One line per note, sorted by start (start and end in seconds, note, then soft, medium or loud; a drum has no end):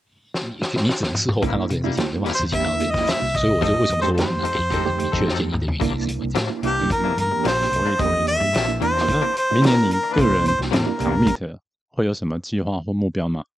0.34 snare medium
0.62 snare medium
0.76 snare medium
0.89 snare medium
1.03 snare medium
1.15 mid tom medium
1.29 mid tom medium
1.42 1.55 C2 medium
1.42 1.57 C3 medium
1.42 1.56 G3 medium
1.42 1.72 A#3 medium
1.42 1.56 A#3 medium
1.42 1.72 D4 medium
1.42 1.72 E4 medium
1.42 1.55 E4 medium
1.42 kick medium
1.42 closed hi-hat medium
1.57 muted clean electric guitar stroke soft
1.70 1.94 C3 medium
1.70 muted clean electric guitar stroke soft
1.70 closed hi-hat medium
1.84 1.97 G3 soft
1.84 2.33 A#3 medium
1.84 1.97 A#3 soft
1.84 2.33 D4 medium
1.84 1.97 E4 medium
1.84 2.33 E4 medium
1.97 snare medium
1.97 closed hi-hat medium
2.24 2.39 C3 soft
2.24 2.39 G3 soft
2.24 2.39 A#3 medium
2.24 2.38 E4 medium
2.24 snare soft
2.24 closed hi-hat soft
2.35 2.43 C5 medium
2.39 3.12 E2 medium
2.39 muted clean electric guitar stroke soft
2.52 2.67 C3 medium
2.52 2.67 G3 medium
2.52 2.62 A#3 medium
2.52 2.67 A#3 medium
2.52 2.62 D4 medium
2.52 2.66 E4 medium
2.52 2.63 G4 medium
2.52 2.92 E5 medium
2.52 kick medium
2.52 closed hi-hat medium
2.66 3.35 A#3 medium
2.66 3.34 D4 medium
2.66 3.35 E4 medium
2.66 muted clean electric guitar stroke soft
2.80 muted clean electric guitar stroke soft
2.80 closed hi-hat medium
2.91 3.07 E4 medium
2.91 3.11 D#5 medium
2.91 kick medium
2.95 3.06 G3 soft
2.95 3.07 A#3 soft
2.95 snare soft
3.07 3.21 C3 soft
3.07 3.21 G3 medium
3.07 3.21 A#3 medium
3.07 3.20 E4 medium
3.07 3.38 E5 medium
3.07 snare medium
3.07 closed hi-hat medium
3.21 3.62 C2 medium
3.21 muted clean electric guitar stroke soft
3.34 3.63 D#5 medium
3.34 muted clean electric guitar stroke soft
3.34 kick medium
3.34 closed hi-hat medium
3.61 3.75 F2 medium
3.61 3.76 F3 medium
3.61 3.91 A3 medium
3.61 3.76 C4 medium
3.61 3.91 D#4 medium
3.61 3.75 D#4 medium
3.61 3.91 G4 medium
3.61 3.75 A4 medium
3.61 3.97 D#5 medium
3.61 kick medium
3.61 closed hi-hat medium
3.76 muted clean electric guitar stroke soft
3.76 muted fingered electric bass stroke soft
3.89 4.50 F2 medium
3.89 muted clean electric guitar stroke soft
3.89 closed hi-hat medium
4.01 4.52 A3 medium
4.01 4.16 C4 soft
4.01 4.52 D#4 medium
4.01 4.16 D#4 soft
4.01 4.52 G4 medium
4.01 4.16 A4 medium
4.01 4.09 C5 medium
4.16 5.51 C5 medium
4.16 muted clean electric guitar stroke soft
4.16 snare medium
4.16 closed hi-hat medium
4.43 4.58 F3 soft
4.43 4.57 C4 soft
4.43 4.57 D#4 medium
4.43 4.57 A4 medium
4.43 closed hi-hat medium
4.58 5.07 F2 medium
4.58 muted clean electric guitar stroke soft
4.70 4.85 F3 medium
4.70 4.81 A3 medium
4.70 4.85 C4 medium
4.70 4.81 D#4 medium
4.70 4.85 D#4 medium
4.70 4.81 G4 medium
4.70 4.84 A4 medium
4.70 kick medium
4.70 closed hi-hat medium
4.85 5.53 A3 medium
4.85 5.53 D#4 medium
4.85 5.53 G4 loud
4.98 muted clean electric guitar stroke soft
4.98 closed hi-hat medium
5.12 5.49 F2 medium
5.12 5.25 C4 soft
5.12 5.25 D#4 soft
5.12 5.25 A4 medium
5.12 kick medium
5.25 5.40 F3 medium
5.25 5.39 C4 medium
5.25 5.39 D#4 medium
5.25 5.38 A4 medium
5.25 snare medium
5.39 muted clean electric guitar stroke soft
5.52 5.78 D#2 medium
5.52 muted clean electric guitar stroke soft
5.52 mid tom medium
5.68 floor tom medium
5.80 6.18 C2 medium
5.80 5.94 C3 medium
5.80 5.94 E3 medium
5.80 5.93 A#3 medium
5.80 6.30 A#3 medium
5.80 5.93 D4 medium
5.80 6.30 D4 medium
5.80 6.30 E4 medium
5.80 kick loud
5.80 closed hi-hat medium
5.94 muted clean electric guitar stroke soft
6.08 closed hi-hat medium
6.22 6.34 C2 medium
6.22 muted clean electric guitar stroke soft
6.35 6.48 A2 medium
6.35 6.49 C3 medium
6.35 6.49 E3 medium
6.35 6.49 A#3 medium
6.35 6.48 D4 medium
6.35 snare loud
6.35 closed hi-hat medium
6.50 6.59 A#3 medium
6.50 6.59 D4 medium
6.50 6.59 E4 medium
6.50 muted clean electric guitar stroke soft
6.62 6.87 C2 medium
6.62 6.79 C3 medium
6.62 6.80 E3 medium
6.62 7.12 A#3 medium
6.62 6.80 A#3 medium
6.62 7.12 D4 medium
6.62 6.80 D4 medium
6.62 7.12 E4 medium
6.62 6.89 G4 medium
6.62 closed hi-hat medium
6.89 7.16 A#4 medium
6.89 muted clean electric guitar stroke soft
6.89 kick medium
6.89 closed hi-hat medium
7.04 7.16 C3 medium
7.04 7.16 E3 medium
7.04 7.16 A#3 medium
7.04 7.17 D4 medium
7.17 7.30 G2 medium
7.17 7.44 A#4 medium
7.17 muted clean electric guitar stroke soft
7.17 closed hi-hat medium
7.31 7.80 A#3 medium
7.31 7.80 D4 medium
7.31 7.80 G4 medium
7.31 muted clean electric guitar stroke soft
7.44 7.69 A#1 medium
7.44 7.58 C3 medium
7.44 7.58 E3 medium
7.44 7.58 A#3 medium
7.44 7.57 D4 medium
7.44 8.03 C5 loud
7.44 snare loud
7.44 closed hi-hat medium
7.58 muted clean electric guitar stroke soft
7.58 snare soft
7.71 7.84 C2 medium
7.71 muted clean electric guitar stroke soft
7.71 closed hi-hat medium
7.85 8.03 E3 soft
7.85 8.02 A#3 soft
7.85 8.02 D4 medium
7.99 8.36 E2 medium
7.99 8.48 A#3 medium
7.99 8.48 D4 medium
7.99 8.48 G4 medium
7.99 8.27 D#5 loud
7.99 kick loud
7.99 closed hi-hat medium
8.13 muted clean electric guitar stroke soft
8.27 8.78 E5 loud
8.27 closed hi-hat medium
8.40 8.52 G2 medium
8.40 muted clean electric guitar stroke soft
8.53 8.78 A#1 medium
8.53 8.68 C3 medium
8.53 8.67 E3 medium
8.53 8.67 A#3 medium
8.53 8.66 D4 medium
8.53 snare loud
8.53 closed hi-hat medium
8.68 8.78 A#3 medium
8.68 8.77 D4 medium
8.68 8.77 E4 medium
8.80 9.05 E2 medium
8.80 8.97 C3 medium
8.80 8.98 E3 medium
8.80 8.98 A#3 medium
8.80 9.30 A#3 medium
8.80 9.30 D4 medium
8.80 8.98 D4 medium
8.80 9.30 E4 medium
8.80 9.33 C5 medium
8.80 closed hi-hat medium
8.97 snare soft
9.08 muted clean electric guitar stroke soft
9.08 kick medium
9.08 closed hi-hat medium
9.22 9.34 C3 medium
9.22 9.34 E3 medium
9.22 9.34 A#3 medium
9.22 9.35 D4 medium
9.35 9.62 C5 medium
9.35 muted clean electric guitar stroke soft
9.35 closed hi-hat medium
9.50 9.99 A#3 medium
9.50 9.99 D4 medium
9.50 9.99 E4 medium
9.50 muted clean electric guitar stroke soft
9.62 9.76 C3 medium
9.62 9.77 E3 medium
9.62 9.76 A#3 medium
9.62 9.76 D4 medium
9.62 snare loud
9.62 closed hi-hat medium
9.66 9.90 A#4 medium
9.77 muted clean electric guitar stroke soft
9.89 10.15 A#4 medium
9.89 muted clean electric guitar stroke soft
9.89 closed hi-hat medium
10.03 10.20 E3 soft
10.03 10.20 A#3 soft
10.03 10.20 D4 medium
10.13 10.22 B4 medium
10.17 10.54 C2 medium
10.17 10.67 A#3 medium
10.17 10.66 D4 medium
10.17 10.67 E4 medium
10.17 10.46 C5 medium
10.17 kick loud
10.17 closed hi-hat medium
10.31 muted clean electric guitar stroke soft
10.46 10.59 C5 medium
10.46 closed hi-hat medium
10.59 10.71 C2 medium
10.59 muted clean electric guitar stroke soft
10.59 snare soft
10.71 10.85 A2 medium
10.71 10.86 C3 medium
10.71 10.85 E3 medium
10.71 10.85 A#3 medium
10.71 10.84 D4 medium
10.71 snare loud
10.71 closed hi-hat medium
10.75 11.36 A#4 medium
10.85 10.96 A#3 medium
10.85 10.96 D4 medium
10.85 10.96 E4 medium
10.85 muted clean electric guitar stroke soft
10.98 11.24 C2 medium
10.98 11.16 C3 medium
10.98 11.16 E3 medium
10.98 11.36 A#3 medium
10.98 11.16 A#3 medium
10.98 11.36 D4 medium
10.98 11.17 D4 medium
10.98 11.36 G4 medium
10.98 closed hi-hat medium
11.26 muted clean electric guitar stroke soft
11.26 kick medium
11.26 closed hi-hat medium